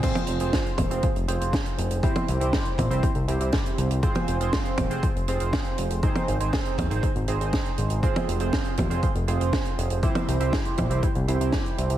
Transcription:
<<
  \new Staff \with { instrumentName = "Analog polysynth" } { \time 4/4 \key f \minor \tempo 4 = 120 <c' f' aes' c''>8. <c' f' aes' c''>4 <c' f' aes' c''>16 r8 <c' f' aes' c''>16 <c' f' aes' c''>4~ <c' f' aes' c''>16 | <c' e' g' c''>8. <c' e' g' c''>4 <c' e' g' c''>16 r8 <c' e' g' c''>16 <c' e' g' c''>4~ <c' e' g' c''>16 | <c' f' aes' c''>8. <c' f' aes' c''>4 <c' f' aes' c''>16 r8 <c' f' aes' c''>16 <c' f' aes' c''>4~ <c' f' aes' c''>16 | <c' ees' aes' c''>8. <c' ees' aes' c''>4 <c' ees' aes' c''>16 r8 <c' ees' aes' c''>16 <c' ees' aes' c''>4~ <c' ees' aes' c''>16 |
<c' f' aes' c''>8. <c' f' aes' c''>4 <c' f' aes' c''>16 r8 <c' f' aes' c''>16 <c' f' aes' c''>4~ <c' f' aes' c''>16 | <c' e' g' c''>8. <c' e' g' c''>4 <c' e' g' c''>16 r8 <c' e' g' c''>16 <c' e' g' c''>4~ <c' e' g' c''>16 | }
  \new Staff \with { instrumentName = "Analog synth bass" } { \clef bass \time 4/4 \key f \minor r8 f,,16 f,,16 r8 ees,,16 f,,16 r16 f,,16 f,,16 f,,16 r8 f,,16 f,,16 | r8 c,16 c,16 r8 bes,,16 c,16 r16 c,16 c,16 c,16 r8 c,16 c,16 | r8 f,,16 f,,16 r8 ees,,16 f,,16 r16 f,,16 f,,16 f,,16 r8 f,,16 f,,16 | r8 aes,,16 aes,,16 r8 ees,,16 aes,,16 r16 aes,,16 aes,,16 aes,,16 r8 aes,,16 aes,,16 |
r8 f,,16 f,,16 r8 ees,,16 f,,16 r16 f,,16 f,,16 f,,16 r8 f,,16 f,,16 | r8 c,16 c,16 r8 bes,,16 c,16 r16 c,16 c,16 c,16 r8 c,16 c,16 | }
  \new DrumStaff \with { instrumentName = "Drums" } \drummode { \time 4/4 <cymc hh bd>16 <hh tommh>16 hh16 hh16 <hh bd sn>16 hh16 <hh bd tommh>16 hh16 <hh bd>16 hh16 hh16 hh16 <hh bd sn>16 hh16 hh16 hh16 | <hh bd>16 <hh tommh>16 hh16 hh16 <hh bd sn>16 hh16 <hh bd tommh>16 hh16 <hh bd>16 hh16 hh16 hh16 <hh bd sn>16 hh16 hh16 hh16 | <hh bd>16 <hh tommh>16 hh16 hh16 <hh bd sn>16 hh16 <hh bd tommh>16 hh16 <hh bd>16 hh16 hh16 hh16 <hh bd sn>16 hh16 hh16 hh16 | <hh bd>16 <hh tommh>16 hh16 hh16 <hh bd sn>16 hh16 <hh bd tommh>16 hh16 <hh bd>16 hh16 hh16 hh16 <hh bd sn>16 hh16 hh16 hh16 |
<hh bd>16 <hh tommh>16 hh16 hh16 <hh bd sn>16 hh16 <hh bd tommh>16 hh16 <hh bd>16 hh16 hh16 hh16 <hh bd sn>16 hh16 hh16 hh16 | <hh bd>16 <hh tommh>16 hh16 hh16 <hh bd sn>16 hh16 <hh bd tommh>16 hh16 <hh bd>16 hh16 hh16 hh16 <hh bd sn>16 hh16 hh16 hh16 | }
>>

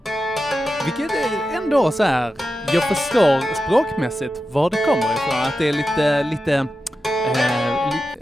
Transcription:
\new Staff \with { instrumentName = "Bouzouki" } { \time 2/4 \key a \phrygian \tempo 4 = 103 a8 d'16 cis'16 d'16 bes8 a16 | a4. r8 | bes8 d'16 cis'16 d'16 bes8 a16 | a4. r8 |
a8 d'16 cis'16 d'16 bes8 a16 | a4. r8 | a8 d'16 cis'8. d'8 | }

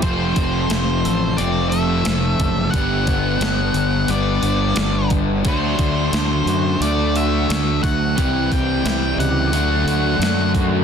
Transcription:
<<
  \new Staff \with { instrumentName = "Lead electric guitar" } { \time 4/4 \key g \major \tempo 4 = 88 c''2 d''8 e''4. | fis''2 d''4. r8 | c''2 d''8 e''4 fis''8~ | fis''8 g''4 fis''2 r8 | }
  \new Staff \with { instrumentName = "Clean electric guitar" } { \time 4/4 \key g \major f8 c'4 a'8 c'8 a'4 a'8 | r8 b8 d'4 b4 d'4 | fis8 a8 d'8 fis'8 a8 fis'8 d'8 fis'8 | e4 e'8 g'8 a8 fis'8 d'8 fis'8 | }
  \new Staff \with { instrumentName = "Overdriven electric guitar" } { \time 4/4 \key g \major <f, c f a c' f'>1 | <g, d g b d' g'>1 | <d a d' fis'>1 | <c e g c' g'>2 <d a d' fis'>2 | }
  \new Staff \with { instrumentName = "Overdriven electric guitar" } { \clef bass \time 4/4 \key g \major <f, c f a c'>2 <f, c f a c'>2 | <g, d g b d'>2 <g, d g b d'>2 | <d fis a d'>2 <d fis a d'>2 | <c g c' e'>2 <d fis a d'>2 | }
  \new Staff \with { instrumentName = "Fingered electric bass" } { \clef bass \time 4/4 \key g \major f,,8 f,,8 f,,8 a,,8 f,,4 f,,8 fis,,8 | g,,4 g,,8 g,,8 g,,8 g,,8 g,,4 | d,8 d,8 d,8 fis,8 d,4 d,8 d,8 | c,4 c,8 cis,8 d,8 d,8 fis,4 | }
  \new DrumStaff \with { instrumentName = "Drums" } \drummode { \time 4/4 <hho bd>8 <hho bd>8 <hho sn>8 hho8 hho8 hho8 <hho sn>8 <hho bd>8 | <hho bd>8 <hho bd>8 <hho sn>8 hho8 hho8 hho8 <hho sn>8 <hho bd>8 | <hho bd>8 <hho bd>8 <hho sn>8 hho8 hho8 hho8 <hho sn>8 <hho bd>8 | <hho bd>8 <hho bd>8 <hho sn>8 hho8 hho8 hho8 <hho sn>8 <hho bd>8 | }
>>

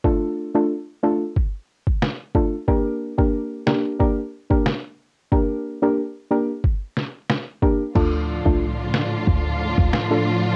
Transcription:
<<
  \new Staff \with { instrumentName = "Synth pluck" } { \time 4/4 \key d \minor \tempo 4 = 91 <a d' f' a'>8. <a d' f' a'>16 r8 <a d' f' a'>16 r4. r16 <a d' f' a'>16 r16 | <bes d' g' bes'>8. <bes d' g' bes'>8. <bes d' g' bes'>8 <bes d' g' bes'>16 r8 <bes d' g' bes'>16 r4 | <bes d' g' bes'>8. <bes d' g' bes'>16 r8 <bes d' g' bes'>16 r4. r16 <bes d' g' bes'>16 r16 | <a d' f' a'>8. <a d' f' a'>16 r2 r16 <a d' f' a'>16 r8 | }
  \new Staff \with { instrumentName = "String section" } { \clef bass \time 4/4 \key d \minor r1 | r1 | r1 | <a, d f d' f'>1 | }
  \new Staff \with { instrumentName = "808-style bass" } { \clef bass \time 4/4 \key d \minor r1 | r1 | r1 | d,8. c,8. r8 d,8. d,16 r4 | }
  \new DrumStaff \with { instrumentName = "Drums" } \drummode { \time 4/4 bd4 r4 bd8. bd16 sn8 bd8 | bd8. bd16 r8 sn8 bd8. bd16 sn4 | bd4 r4 bd8 sn8 <ss sn>8 bd8 | <cymc bd>8. bd16 r8 sn8 bd8. bd16 sn4 | }
>>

